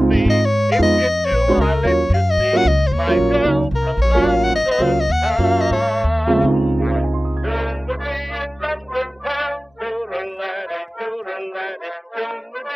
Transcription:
Already playing: C#2
0.00 G#3 C4 D#4 F4
0.14 G#2
0.25 G#2
0.30 D#5
0.45 C#5
0.72 F5
0.78 F2 G#3 B3 D#4 F4
0.83 D#5
1.25 C#5
1.31 A#1
1.48 G#3 C#4 D4 F#4
1.57 C#2 A#4
1.84 D#2 F#3 A#3 C#4 F4 C#5
2.10 F#2 F5
2.30 D#5
2.37 G#2
2.53 F#3 A#3 C#4 F4
2.57 F#5
2.65 C#2 D#5
2.87 C5
2.91 D#2 C#5
3.07 F#3 A#3 C#4 F4
3.17 A#1
3.44 C#2 F#3 A#3 C#4 D#4
3.71 C2
3.75 A#4
3.97 A#1
4.02 C#5
4.14 F#3 A#3 C#4 F4
4.24 A1 F5
4.44 F#5
4.50 G#1
4.55 D#5
4.67 muted upright bass stroke
4.71 D#5
4.79 C#2 F#3 A#3 C#4 F4
4.83 F5
5.00 D#5
5.09 D#2 F#5
5.30 F5
5.38 F#2 F#3 A#3 C#4 F4
5.61 D#5
5.70 G#2 C#5
6.04 D#2
6.27 C#2 F3 G#3 C4 F4
6.36 C#3 G#3
6.42 C#2 C4 D#4
6.48 F4
6.79 G#4
6.87 C5
6.95 D#5
7.04 G#5
7.14 C6
7.25 D#6
7.37 G#6

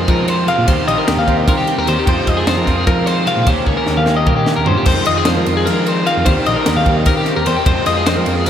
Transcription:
Already playing: F2 F3 G#3 C4 F4 G#4
0.08 F3 D#4 A#4, kick, ride
0.28 F4 C5, ride
0.46 C3 F3 G#3 C4 F4 F5, ride
0.58 A#2
0.65 D#2 D#3 G3 C4 G4 C5, kick, ride
0.86 A#1 G3 C4 F4 G4 D#5, ride
0.98 G4 A#4
1.07 D#2 D#3 G3 C4 G4, snare, ride
1.18 D#2 F5
1.26 D#2 G3 C4 G4, kick, ride
1.37 D#5
1.48 D#3 F4 A#4, kick, ride
1.57 G4
1.67 G4, snare, ride
1.78 D#2 A#4
1.86 D#2 D#3 G3 C4 G4 C5, ride
1.99 G4
2.05 F2 F3 G#3 C4 F4 C5, kick, ride
2.17 D#4
2.25 F2 G#3 C4 F4 D#5, kick, ride
2.37 G#4
2.45 F2 F3 G#3 C4 F4 C5, snare, ride
2.57 F3 A#4
2.66 F2 F3 G#3 C4 F4, kick, snare, ride
2.76 G#4
2.87 F3 D#4 A#4, kick, ride
3.06 F4 C5, ride
3.26 C3 F3 G#3 C4 F4 F5, ride
3.37 A#2
3.46 D#2 D#3 A#3 C#4 G4 C5, kick, ride
3.66 C#2 A#3 C#4 G4 G#4 C#5, kick
3.77 A#4
3.86 D#2 D#3 A#3 C#4 G4, snare
3.97 D#2 F5
4.06 D#2 A#3 C#4 G4, snare
4.17 D#5
4.27 D#3 G4 A#4, kick, mid tom
4.36 G4
4.46 G4, snare
4.56 D#2 A#4
4.65 G2 A#2 D#3 A#3 C#4 G4 C5, floor tom
4.77 G4
4.86 F2 F3 G#3 C4 F4 C5, kick, crash
5.05 F2 G#3 C4 F4 D#5, ride
5.17 G#4
5.25 F2 F3 G#3 C4 F4 C5, snare, ride
5.37 F3 A#4
5.45 F2 G#3 C4 F4, ride
5.57 G#4
5.66 F3 A#4, snare, ride
5.86 C5, ride
6.05 F3 G#3 C4 F4 F5, ride
6.17 F2
6.25 D#2 D#3 G3 C4 G4 C5, kick, ride
6.46 A#1 G3 C4 G4 D#5, ride
6.56 A#4
6.65 D#2 D#3 G3 C4 G4, snare, ride
6.76 D#2 F5
6.86 D#2 G3 C4 G4, kick, ride
6.97 D#5
7.06 D#3 A#4, kick, ride
7.17 G4
7.26 snare, ride
7.36 D#2 A#4
7.45 E2 D#3 G3 C4 G4 C5, ride
7.57 G4
7.65 F2 F3 G#3 C4 F4 C5, kick, ride
7.86 F2 G#3 C4 F4 D#5, snare, ride
7.97 G#4
8.06 F2 F3 G#3 C4 F4 C5, snare, ride
8.16 F3 A#4
8.24 F2 G#3 C4 F4, ride
8.36 G#4
8.46 A#4, ride

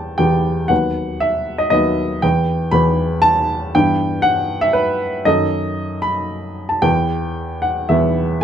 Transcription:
Already playing: E2 E3 B3 G4 G5 A5
0.18 E2 E3 B3 G4 G5
0.68 D#2 F#3 B3 B4 F#5
1.20 E5
1.58 D#5
1.70 D#2 F#3 B3 B4 D#5
2.22 E2 E3 B3 B4 G5
2.71 E2 E3 B3 B4 B5
3.22 A5
3.75 G2 E3 B3 B4 G5
4.22 F#5
4.61 E5
4.73 B4
5.25 F#2 D#3 D#4 A4 D#5
6.02 B5
6.69 A5
6.82 E2 E3 B3 B4 G5
7.62 F#5
7.89 E2 E3 B3 B4 E5

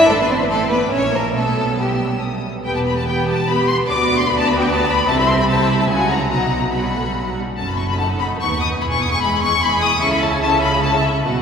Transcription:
Already playing: D4
0.08 A1 A3 A4 C6
0.20 B3 B4
0.30 C4 C5
0.39 B3 B4
0.49 A3 C4 A4 C6
0.70 B3 B4 D6
0.91 A#1 C#4 C#5 E6
1.13 A#3 A#4
1.35 B1 A3 B3 A4 E6
1.79 G3 G4 E6
2.22 D#6
2.64 E1 E2 B3 G4 B4 G5
2.75 A5
2.86 B5
2.97 A5
3.05 B3 G4 B4 G5
3.27 A5
3.46 B3 G4 B4 B5
3.67 C6
3.86 D2 B3 F#4 B4 D5 D6
4.18 C6
4.26 B3 F#4 B4 D5 B5
4.39 A5
4.48 B5
4.59 G5
4.69 A5
4.89 B5
5.07 C2 C3 C4 E4 A4 E5 A5
5.19 B5
5.28 C6
5.39 B5
5.48 C4 E4 A4 E5 A5
5.70 B5
5.80 A5
5.89 C#2 C#3 F#3 E4 F#4 F#5 G#5
6.11 A#5
6.31 B1 B2 F#3 D#4 F#4 F#5 A#5
6.73 F#3 F#4 F#5 B5
6.85 G3
6.95 A3
7.06 G3
7.16 F#3
7.36 G3
7.58 F#1 F#2 C#4 F#4 A4 A5
7.69 B5
7.78 C#6
7.90 B5
7.99 D#4 F#5 A5
8.20 B5
8.39 D#2 B3 B4 F#5 C#6
8.61 D#6
8.80 E1 E2 B3 E4 G#4 G#5 B5
8.91 C#6
9.01 D#6
9.12 C#6
9.21 G#3 B5
9.42 C#6
9.61 G#3 E4 G#4 G#5 B5
9.81 D#6
10.01 C#2 C#3 C#4 E4 A4 E5 C#6
10.12 B5
10.21 A5
10.32 G#5
10.41 C#4 E4 A4 E5 A5
10.62 B5
10.82 C#4 E4 A4 E5 A5
11.04 E5
11.25 B1 B2 F#3 F#4 B4 D#5 F#5

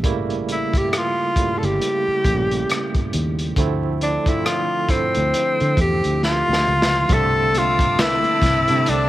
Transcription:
0.03 A1 C#3 G3 A3 A#3 E4, kick, closed hi-hat
0.30 closed hi-hat
0.49 E4, closed hi-hat
0.73 muted fingered electric bass stroke, kick, closed hi-hat
0.77 G4
0.90 G4, cross-stick, closed hi-hat
0.97 F4
1.36 C#3 G3 A3 A#3 E4, muted fingered electric bass stroke, kick, closed hi-hat
1.58 A4
1.63 G1 G4, closed hi-hat
1.82 closed hi-hat
2.08 muted fingered electric bass stroke
2.25 A#1 C#3 G3 A3 A#3 C4, kick, closed hi-hat
2.34 C#4
2.51 closed hi-hat
2.69 cross-stick, closed hi-hat
2.94 kick, closed hi-hat
3.13 D#2, closed hi-hat
3.39 closed hi-hat
3.56 D2 D3 F3 A3 C4 E4, kick, closed hi-hat
4.01 D4, closed hi-hat
4.26 D3 F3 A3 C4 E4 F4, muted fingered electric bass stroke, kick, closed hi-hat
4.46 F4, cross-stick, closed hi-hat
4.89 D3 F3 A3 C4 E4, muted fingered electric bass stroke, kick, cross-stick, closed hi-hat
5.15 D2, closed hi-hat
5.34 closed hi-hat
5.60 D3, closed hi-hat
5.77 E2 D3 F3 A3 C4 G4, kick, closed hi-hat
6.04 D2, closed hi-hat
6.23 F4, snare
6.49 D2
6.53 snare
6.68 C#2
6.82 snare
7.09 C2 D3 G3 A3 C4 E5 A5 D6 E6, kick, closed hi-hat, low conga
7.13 A4
7.54 F4, closed hi-hat, high conga
7.79 kick, closed hi-hat
7.99 E4, finger snap, snare, closed hi-hat
8.23 closed hi-hat, muted conga, high conga
8.42 C2, kick, snare, closed hi-hat, high conga, low conga
8.67 C3 D3 G3 A3 C4 D4, closed hi-hat
8.85 C2 D4, closed hi-hat, muted conga

